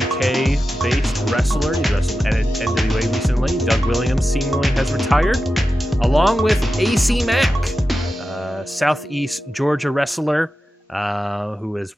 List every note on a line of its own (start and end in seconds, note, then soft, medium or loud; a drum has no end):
0.00 0.42 C4 medium
0.00 0.42 F4 medium
0.00 7.89 F4 medium
0.00 0.42 G#4 medium
0.00 7.90 A#4 medium
0.00 7.90 D#5 medium
0.00 0.44 F5 loud
0.11 snare soft
0.11 closed hi-hat soft
0.11 high woodblock medium
0.22 0.29 G2 loud
0.22 open hi-hat loud
0.22 maracas medium
0.22 shaker medium
0.34 snare medium
0.34 closed hi-hat medium
0.34 maracas soft
0.46 0.52 F2 medium
0.46 7.86 C4 medium
0.46 7.86 F4 medium
0.46 7.86 G#4 medium
0.46 7.86 D#5 loud
0.46 kick loud
0.46 closed hi-hat medium
0.46 crash medium
0.46 maracas soft
0.46 shaker medium
0.57 closed hi-hat soft
0.69 snare soft
0.69 open hi-hat loud
0.69 shaker medium
0.69 maracas medium
0.80 0.90 F2 medium
0.80 closed hi-hat soft
0.80 closed hi-hat medium
0.80 high woodblock medium
0.80 maracas medium
0.92 0.96 F2 loud
0.92 kick loud
0.92 snare loud
0.92 clap loud
0.92 closed hi-hat medium
0.92 maracas soft
0.92 shaker medium
1.04 1.10 G#2 medium
1.04 snare medium
1.04 closed hi-hat soft
1.15 1.29 G#2 medium
1.15 open hi-hat loud
1.15 shaker medium
1.15 maracas medium
1.27 1.34 F2 medium
1.27 snare medium
1.27 closed hi-hat medium
1.27 closed hi-hat soft
1.27 maracas medium
1.39 kick loud
1.39 closed hi-hat medium
1.39 shaker medium
1.39 maracas soft
1.51 1.57 G#3 medium
1.51 snare soft
1.51 closed hi-hat soft
1.51 high woodblock medium
1.61 1.66 D#2 loud
1.61 open hi-hat loud
1.61 shaker medium
1.61 maracas medium
1.73 1.83 F2 medium
1.73 snare soft
1.73 closed hi-hat medium
1.73 maracas medium
1.85 2.10 F2 loud
1.85 kick loud
1.85 snare loud
1.85 clap loud
1.85 closed hi-hat medium
1.85 maracas soft
1.85 shaker medium
1.97 closed hi-hat soft
2.08 2.12 F1 medium
2.08 open hi-hat loud
2.08 maracas medium
2.08 shaker medium
2.20 kick medium
2.20 closed hi-hat medium
2.20 maracas medium
2.32 2.38 F2 medium
2.32 kick loud
2.32 closed hi-hat soft
2.32 open hi-hat medium
2.32 maracas soft
2.44 closed hi-hat soft
2.54 open hi-hat loud
2.54 shaker medium
2.54 maracas medium
2.67 2.76 F2 medium
2.67 closed hi-hat medium
2.67 high woodblock medium
2.67 maracas medium
2.77 2.82 F2 loud
2.77 kick loud
2.77 snare loud
2.77 clap loud
2.77 closed hi-hat medium
2.77 shaker medium
2.77 maracas soft
2.90 2.96 G#2 medium
2.90 snare medium
2.90 closed hi-hat soft
3.01 3.15 G#2 medium
3.01 open hi-hat loud
3.01 shaker medium
3.01 maracas medium
3.13 3.20 F2 medium
3.13 snare medium
3.13 closed hi-hat soft
3.13 closed hi-hat medium
3.13 maracas soft
3.25 kick loud
3.25 closed hi-hat medium
3.25 maracas soft
3.25 shaker medium
3.37 3.43 G#3 medium
3.37 closed hi-hat soft
3.48 3.52 D#2 loud
3.48 open hi-hat loud
3.48 maracas medium
3.48 shaker medium
3.60 3.69 F2 medium
3.60 closed hi-hat medium
3.60 maracas medium
3.71 3.96 F2 loud
3.71 kick loud
3.71 snare loud
3.71 clap loud
3.71 closed hi-hat medium
3.71 shaker loud
3.71 maracas soft
3.83 snare soft
3.83 closed hi-hat soft
3.83 high woodblock medium
3.94 3.98 F1 medium
3.94 open hi-hat loud
3.94 shaker medium
3.94 maracas loud
4.06 kick medium
4.06 closed hi-hat medium
4.06 maracas soft
4.18 4.24 F2 medium
4.18 kick loud
4.18 closed hi-hat soft
4.30 closed hi-hat soft
4.41 open hi-hat loud
4.53 4.62 F2 medium
4.53 closed hi-hat medium
4.53 high woodblock medium
4.64 4.68 F2 loud
4.64 kick loud
4.64 clap loud
4.64 closed hi-hat medium
4.76 4.82 G#2 medium
4.76 snare medium
4.76 closed hi-hat soft
4.87 5.01 G#2 medium
4.87 open hi-hat loud
4.99 5.06 F2 medium
4.99 snare medium
4.99 closed hi-hat soft
5.11 kick loud
5.11 closed hi-hat medium
5.23 5.29 G#3 medium
5.23 closed hi-hat soft
5.23 high woodblock medium
5.34 5.38 D#2 loud
5.34 open hi-hat loud
5.46 5.55 F2 medium
5.46 closed hi-hat medium
5.57 5.82 F2 loud
5.57 kick loud
5.57 clap loud
5.57 closed hi-hat soft
5.69 closed hi-hat soft
5.80 5.84 F1 medium
5.80 open hi-hat loud
5.92 kick medium
5.92 closed hi-hat medium
6.04 6.10 F2 medium
6.04 kick loud
6.04 closed hi-hat soft
6.16 closed hi-hat soft
6.27 open hi-hat loud
6.39 6.48 F2 medium
6.39 closed hi-hat medium
6.39 high woodblock medium
6.50 6.54 F2 loud
6.50 kick loud
6.50 clap loud
6.50 closed hi-hat medium
6.62 6.68 G#2 medium
6.62 snare medium
6.62 closed hi-hat soft
6.74 6.87 G#2 medium
6.74 open hi-hat loud
6.85 6.92 F2 medium
6.85 snare medium
6.85 closed hi-hat soft
6.97 kick loud
6.97 snare medium
6.97 closed hi-hat soft
7.09 7.15 G#3 medium
7.09 closed hi-hat soft
7.20 7.24 D#2 loud
7.20 open hi-hat loud
7.32 7.41 F2 medium
7.32 closed hi-hat medium
7.43 kick loud
7.43 clap loud
7.43 closed hi-hat medium
7.55 closed hi-hat soft
7.55 high woodblock medium
7.67 7.70 F1 medium
7.67 open hi-hat loud
7.78 kick medium
7.78 closed hi-hat medium
7.90 8.11 F2 medium
7.90 8.11 C4 medium
7.90 9.72 F4 medium
7.90 8.11 F4 medium
7.90 8.11 G#4 medium
7.90 8.11 D#5 medium
7.90 snare loud
7.90 crash medium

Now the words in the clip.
UK-based wrestler, he's wrestled in NWA recently. Doug Williams seemingly has retired, along with AC Mack, uh, Southeast Georgia wrestler. Uh, who is